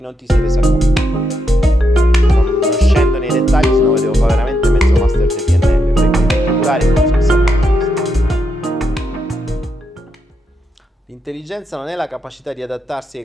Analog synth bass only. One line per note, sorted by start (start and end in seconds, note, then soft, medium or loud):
0.30 0.75 F1 medium
0.81 0.93 F1 loud
1.48 1.60 F1 medium
1.63 2.41 A#1 medium
2.81 2.93 C2 medium
3.48 3.60 F1 loud
4.14 4.27 F1 loud
4.63 4.77 F1 medium
4.81 5.06 C2 medium
5.15 5.27 F1 loud
5.48 5.60 F2 medium
5.63 6.08 D#1 loud
6.15 6.27 D#1 loud
6.81 6.93 D#1 loud
6.97 7.75 G#1 medium
8.15 8.27 A#1 loud
8.81 8.93 D#1 loud
9.48 9.60 D#1 loud
10.48 10.73 C#2 medium
10.81 10.93 D#1 medium